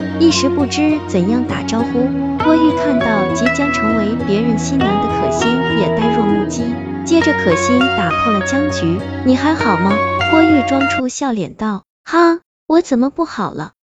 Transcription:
Already playing: F#2 F#3 A#4 F5
0.00 D#4
0.29 F4
0.59 F#4
0.89 D#4
1.49 C#4
1.79 E2 E3 B3 C#4
2.39 D#4 B4
2.69 E4
2.99 F#4 C#5
3.29 E4
3.46 E5
3.62 E5
3.89 D#4
4.19 C#4
4.79 D#4 G#4
5.09 E4
5.39 F#4 A#4
5.69 E4
6.02 G#4
6.29 D#4
6.58 F#2 F#3 C#4 F5 A#5
7.19 D#4 A#4
7.49 F4 C#5
7.79 F#4 F5
8.09 D#4 D#5
8.41 C#5
8.69 C#4
8.99 C#4 D#4
9.59 D#4 A#4
9.89 F4 C#5
10.19 F#4 F5
10.49 D#4
10.81 F5

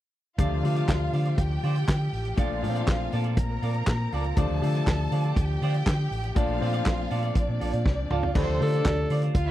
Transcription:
0.38 D2 C3 F3 A3 D4 F4 C5 D5 F5, kick, closed hi-hat
0.51 D2
0.63 C3 D3 F3 A3 F4 C5 D5, open hi-hat
0.75 F4 C5 D5, closed hi-hat
0.88 D2, muted clean electric guitar stroke, kick, snare, clap, closed hi-hat
1.00 muted clean electric guitar stroke
1.13 D3 F4 C5 D5, open hi-hat
1.25 F4 C5 D5, closed hi-hat
1.38 D2 G4 G5, muted clean electric guitar stroke, kick, closed hi-hat
1.50 muted clean electric guitar stroke
1.63 D3 F4 C5 D5, open hi-hat
1.76 muted clean electric guitar stroke, closed hi-hat
1.88 D3, muted clean electric guitar stroke, kick, snare, clap, closed hi-hat
2.00 muted clean electric guitar stroke
2.13 A1, open hi-hat
2.25 muted clean electric guitar stroke, closed hi-hat
2.37 A#1 A#2 F3 A3 D4 F4 A4 D5 F5, kick, closed hi-hat
2.51 A#1
2.62 A#2 F3 A3 A#3 F4 A4 D5, open hi-hat
2.69 C4
2.75 F4 A4 D5, closed hi-hat
2.87 A#1, muted clean electric guitar stroke, kick, snare, clap, closed hi-hat
3.00 muted clean electric guitar stroke
3.12 A#2 F4 A4 D5, open hi-hat
3.24 F4 A4 D5, closed hi-hat
3.37 A#1 A#4 A#5, muted clean electric guitar stroke, kick, closed hi-hat
3.50 muted clean electric guitar stroke
3.62 A#2 F4 A4 D5, open hi-hat
3.74 muted clean electric guitar stroke, closed hi-hat
3.87 A#2, kick, snare, clap, closed hi-hat
4.00 muted clean electric guitar stroke
4.12 C#2 F4 A4 D5, open hi-hat
4.24 muted clean electric guitar stroke, closed hi-hat
4.36 D2 C3 F3 A3 D4 F4 A4 C5 D5 A5, kick, closed hi-hat
4.50 D2
4.61 C3 D3 F3 A3 D4 F4 C5 D5, open hi-hat
4.74 F4 C5 D5, closed hi-hat
4.87 D2, muted clean electric guitar stroke, kick, snare, clap, closed hi-hat
4.99 muted clean electric guitar stroke
5.12 D3 F4 C5 D5, open hi-hat
5.24 F4 C5 D5, closed hi-hat
5.36 D2 G4 G5, muted clean electric guitar stroke, kick, closed hi-hat
5.50 muted clean electric guitar stroke
5.62 D3 F4 C5 D5, open hi-hat
5.74 muted clean electric guitar stroke, closed hi-hat
5.86 D3, kick, snare, clap, closed hi-hat
6.00 muted clean electric guitar stroke
6.11 A1, open hi-hat
6.24 muted clean electric guitar stroke, closed hi-hat
6.35 A#1 A#2 F3 A3 D4 F4 A4 D5 F5, kick, closed hi-hat
6.49 A#1
6.60 A#2 F3 A3 C4 F4 A4 D5, open hi-hat
6.73 F4 A4 D5, closed hi-hat
6.85 A#1, muted clean electric guitar stroke, kick, snare, clap, closed hi-hat
6.99 muted clean electric guitar stroke
7.10 A#2 F4 A4 D5, open hi-hat
7.22 F4 A4 D5, closed hi-hat
7.35 A#1 D4 D5, muted clean electric guitar stroke, kick, closed hi-hat
7.48 A#2, muted clean electric guitar stroke
7.60 A#1 F4 A4 D5, open hi-hat
7.73 A#2, muted clean electric guitar stroke, closed hi-hat
7.86 C2, kick, snare
7.98 muted clean electric guitar stroke
8.10 C#2 F4 A4 D5, mid tom
8.23 muted clean electric guitar stroke, floor tom
8.34 D2 C3 F3 A3 C4 D4 F4 A4 C5 D5, kick, crash
8.48 D2, muted clean electric guitar stroke
8.59 C3 D3 F3 A3 C#4 F4 A4 C5 D5, open hi-hat
8.66 D4
8.72 D4 F4 C5 D5, closed hi-hat
8.85 D2, muted clean electric guitar stroke, kick, snare, clap, closed hi-hat
8.98 muted clean electric guitar stroke
9.10 D3 F4 C5 D5, open hi-hat
9.22 F4 C5 D5, closed hi-hat
9.35 D2 F4 F5, muted clean electric guitar stroke, kick, closed hi-hat
9.47 E4 E5

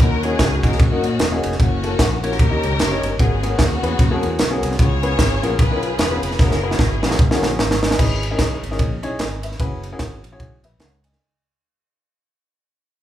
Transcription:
0.00 D#2 D#3 A#3 C#4 D#4 F#4 A#4, kick
0.23 A#3 C#4 D#4 F#4 G#4 C#5, ride
0.39 C#2, kick, snare, ride
0.63 D#2 A#3 C#4 D#4 F#4 G#4 A#4, kick, ride
0.72 snare
0.79 F#2 A#3 C#4 F#4, kick, ride
0.91 A#3 C#4 D#4 F#4 A#4
1.04 A#2, ride
1.19 E1, snare, ride
1.32 A#3 C#4 D#4 F#4 G#4
1.43 F1, ride
1.52 snare
1.60 F#1 A#3 C#4 E4 F#4 A#4, kick, ride
1.83 A#3 C#4 E4 F#4 A4, ride
1.88 A#4
1.99 A#1, kick, snare, ride
2.23 A#3 C#4 E4 F#4 G4 A#4 C#5, ride
2.32 snare
2.39 D#2 D#3, kick, ride
2.50 A#3 C#4 D#4 G4 A#4
2.63 C#2, ride
2.79 F#1, snare, ride
2.91 A#3 C#4 D#4 G4 C#5
3.03 G1, ride
3.19 G#1 G#2 B3 C#4 F#4 G#4 A#4, kick, ride
3.42 A#3 B3 C#4 F#4 G#4 A#4, ride
3.59 D#2, kick, snare, ride
3.83 E2 B3 C#4 F#4 G#4 B4, ride
3.99 F#2, kick, ride
4.11 B3 C#4 F#4 G#4 A4
4.16 A#4
4.23 E2, ride
4.39 B1, snare, ride
4.50 B3 C#4 F#4 G#4 A#4
4.63 C2, ride
4.71 snare
4.79 C#2 C#3 B3 C#4 F4 G#4 B4 C#5, kick, ride
5.03 B3 C#4 F4 G#4 B4, ride
5.19 G#1, kick, snare, ride
5.43 A#1 B3 C#4 F4 G#4 A#4, ride
5.59 B1 F4 G#4 B4, kick, ride
5.71 B3 C#4 D#4 G#4 A#4
5.76 F4
5.83 ride
5.99 E1 B4, snare, ride
6.11 B3 C#4 F4 G#4 B4
6.23 F1 B4, ride
6.31 snare
6.39 F#1 C#4 E4 F#4 G#4 A#4 B4, kick, snare
6.51 snare
6.63 B3 C#4 E4 F#4 G#4 B4
6.71 snare
6.79 G#1, kick, snare
7.03 A#1 C#4 E4 F#4 G#4 B4, snare
7.11 snare
7.19 B1, kick
7.31 C#4 E4 F#4 G#4 A#4, snare
7.43 A#1, snare
7.59 G#1 B4 E5, snare
7.71 snare
7.82 D#5 G#5, snare
7.91 snare
7.99 G#1 G#2 C#4 D#4 E4 G#4 B4, kick, crash
8.23 ride
8.31 C#4 D#4 E4 G#4 A#4
8.39 B1, kick, snare, ride
8.63 G#1, ride
8.71 C#4 D#4 E4 G#4 A#4, snare
8.79 A#1, kick, ride
9.03 B1 C#4 D#4 E4 G#4 C#5, ride
9.19 G#1 D#5 G#5, snare, ride
9.43 B4 E5, ride
9.52 snare
9.59 F#1 C#4 E4 F#4 G#4 B4, kick, ride
9.83 ride
9.92 C#4 E4 F#4 G#4 A#4
9.99 G#1, kick, snare, ride
10.23 A#1, ride
10.32 C#4 E4 F#4 G#4 C#5
10.40 B1, kick, ride
10.63 A#1 B4 E5, ride
10.79 C#2 C#5 F#5, snare, ride
11.04 D#5 G#5, ride
11.12 snare

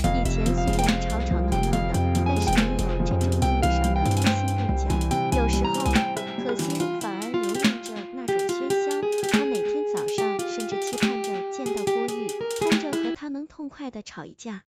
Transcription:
0.04 F1 F2 F5, closed hi-hat
0.25 F1 C3 E5, closed hi-hat
0.46 F3, closed hi-hat
0.58 F5
0.67 F1 G#3, closed hi-hat
0.73 closed hi-hat
0.79 G5, closed hi-hat
0.84 closed hi-hat
0.88 C4 F5, snare, clap, closed hi-hat
1.10 C2, closed hi-hat
1.31 C2 F3
1.52 F1 C3 G5, closed hi-hat
1.63 closed hi-hat
1.73 F2 F5, closed hi-hat
1.94 F2 C3 G5, closed hi-hat
2.15 F3, closed hi-hat
2.26 G#5
2.36 G#3, closed hi-hat
2.42 closed hi-hat
2.47 F1 G5, closed hi-hat
2.53 closed hi-hat
2.57 C4 G#5, snare, clap, closed hi-hat
2.79 F1, closed hi-hat
3.00 F3
3.11 F2
3.21 C3, closed hi-hat
3.32 closed hi-hat
3.42 C2 C3 G5, closed hi-hat
3.62 C2 E3 F5, closed hi-hat
3.84 G3, closed hi-hat
3.96 G5
4.05 G2 C4, closed hi-hat
4.11 closed hi-hat
4.17 G#5, closed hi-hat
4.22 closed hi-hat
4.26 C5 G5, snare, clap, closed hi-hat
4.48 closed hi-hat
4.69 C2 G3
4.90 C2 E3 G#5, closed hi-hat
5.01 closed hi-hat
5.11 C3 G5, closed hi-hat
5.32 C2 E3 G#5, closed hi-hat
5.53 G3, closed hi-hat
5.65 A#5
5.74 C4, closed hi-hat
5.80 closed hi-hat
5.85 C2 G#5, closed hi-hat
5.91 closed hi-hat
5.95 C5 G5, snare, clap, closed hi-hat
6.16 E5, cross-stick, closed hi-hat
6.38 G3
6.49 cross-stick
6.59 E3, closed hi-hat, open hi-hat
6.65 closed hi-hat
6.70 closed hi-hat
6.75 closed hi-hat
6.80 F4, closed hi-hat
7.01 E4, closed hi-hat
7.22 closed hi-hat
7.34 F4
7.43 closed hi-hat
7.49 closed hi-hat
7.55 G4, closed hi-hat
7.60 closed hi-hat
7.64 F4, snare, clap, closed hi-hat
7.86 closed hi-hat
8.28 G4, closed hi-hat
8.39 closed hi-hat
8.49 F4, closed hi-hat
8.70 G4, closed hi-hat
8.91 closed hi-hat
9.03 G#4
9.12 closed hi-hat
9.18 closed hi-hat
9.23 G4, closed hi-hat
9.29 closed hi-hat
9.33 G#4, snare, clap, closed hi-hat
9.55 closed hi-hat
9.97 closed hi-hat
10.08 closed hi-hat
10.18 G4, closed hi-hat
10.39 F4, closed hi-hat
10.60 closed hi-hat
10.72 G4
10.82 closed hi-hat
10.87 closed hi-hat
10.93 G#4, closed hi-hat
10.98 closed hi-hat
11.02 G4, snare, clap
11.24 closed hi-hat
11.66 G#4, closed hi-hat
11.77 closed hi-hat
11.87 G4, closed hi-hat
12.08 G#4, closed hi-hat
12.29 closed hi-hat
12.41 A#4
12.51 closed hi-hat
12.56 closed hi-hat
12.61 G#4, closed hi-hat
12.67 closed hi-hat
12.71 G4, snare, clap, closed hi-hat
12.93 E4, cross-stick, closed hi-hat

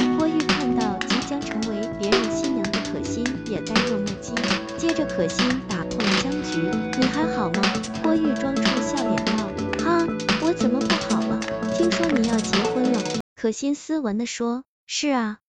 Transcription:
Already playing: B3 F#4 F#5
0.01 snare
0.03 snare
0.08 A1 A2
0.20 kick, closed hi-hat
0.30 A3 C#4
0.40 finger snap, closed hi-hat
0.49 kick, snare
0.60 closed hi-hat
0.69 kick
0.75 kick
0.81 E4 E5, kick, closed hi-hat
0.85 kick
0.90 kick
1.01 finger snap, closed hi-hat
1.10 E1, snare
1.22 kick, closed hi-hat
1.42 kick, closed hi-hat
1.51 finger snap
1.62 kick, closed hi-hat
1.71 G1 D4
1.83 closed hi-hat
1.92 kick
2.03 G4, closed hi-hat
2.12 kick, snare
2.24 closed hi-hat
2.33 kick
2.44 B4, closed hi-hat
2.64 finger snap, kick, closed hi-hat
2.73 D1, snare
2.85 kick, closed hi-hat
2.94 G2
3.05 kick, closed hi-hat
3.14 D2
3.26 finger snap, closed hi-hat
3.35 A1 A2, kick
3.46 closed hi-hat
3.55 kick
3.65 C#5, closed hi-hat
3.72 A3, finger snap, kick, snare
3.87 closed hi-hat
4.07 kick, closed hi-hat
4.10 kick
4.13 kick
4.16 kick
4.20 kick
4.23 kick
4.28 kick
4.37 E1, finger snap, snare, closed hi-hat
4.44 snare
4.48 kick, snare, closed hi-hat
4.69 closed hi-hat
4.78 kick
4.89 finger snap, closed hi-hat
4.98 B1 B2, kick
5.09 closed hi-hat
5.18 kick
5.22 kick
5.25 kick
5.30 F#3 B4, kick, closed hi-hat
5.32 D#4, kick
5.36 kick, snare
5.50 finger snap, kick, closed hi-hat
5.71 F#5, kick, closed hi-hat
5.91 kick, closed hi-hat
6.00 A1, finger snap, snare
6.04 snare
6.07 snare
6.11 snare, closed hi-hat
6.14 snare
6.17 B1, kick, snare
6.32 closed hi-hat
6.41 kick
6.52 F#1, closed hi-hat
6.61 A1 A2
6.73 A3, kick, closed hi-hat
6.75 kick
6.77 kick
6.79 kick
6.93 finger snap, closed hi-hat
6.99 A3, kick, snare
7.14 closed hi-hat
7.21 A3 C#5, kick
7.36 E4 E5
7.43 kick
7.54 A3, finger snap, closed hi-hat
7.63 E1, snare
7.75 A3, kick, closed hi-hat
7.77 kick
7.81 kick
7.84 kick, cabasa
7.88 kick
7.91 kick
7.95 kick, closed hi-hat
7.97 kick
8.01 A3, finger snap, kick
8.16 kick
8.25 G1 A3 D4
8.36 closed hi-hat
8.45 kick
8.56 A3, closed hi-hat
8.65 finger snap, kick, snare
8.77 A3, closed hi-hat
8.81 G4
8.86 kick
8.97 B4, closed hi-hat, cabasa
9.06 A3
9.18 finger snap, kick, closed hi-hat
9.27 D1 A3, snare
9.38 kick, closed hi-hat
9.47 G2
9.58 A3, kick, closed hi-hat
9.67 D2
9.73 finger snap
9.79 A3, closed hi-hat
9.88 A1 A2, kick
9.99 C#5, closed hi-hat
10.08 A3, kick
10.17 E4, closed hi-hat
10.28 A3, finger snap, kick, snare
10.40 closed hi-hat
10.42 closed hi-hat
10.45 closed hi-hat
10.47 closed hi-hat
10.60 A3, kick, closed hi-hat
10.81 A3, closed hi-hat
10.85 kick, closed hi-hat
10.90 E1, finger snap, snare, closed hi-hat
10.96 closed hi-hat
11.01 kick, closed hi-hat
11.10 A3, cabasa
11.22 closed hi-hat
11.31 A3, kick
11.42 finger snap, closed hi-hat
11.44 finger snap
11.48 B1 B2, finger snap, kick
11.62 A3, closed hi-hat
11.65 closed hi-hat
11.69 kick, closed hi-hat
11.72 F#3, closed hi-hat
11.75 closed hi-hat
11.78 B4, closed hi-hat
11.83 A3, cabasa
11.88 F#5, snare
12.03 finger snap, kick, closed hi-hat
12.09 A3, finger snap
12.16 finger snap
12.24 kick, closed hi-hat, cabasa
12.28 cabasa
12.33 A3, cabasa
12.39 cabasa
12.44 kick, closed hi-hat, cabasa
12.46 kick
12.50 A1 A3, finger snap, kick, snare
12.65 A4, closed hi-hat
12.85 A3, closed hi-hat
12.94 closed hi-hat
12.98 closed hi-hat
13.00 closed hi-hat
13.05 D#3, closed hi-hat
13.10 closed hi-hat
13.14 A1 A2 A3 F#4 F#5, kick, closed hi-hat

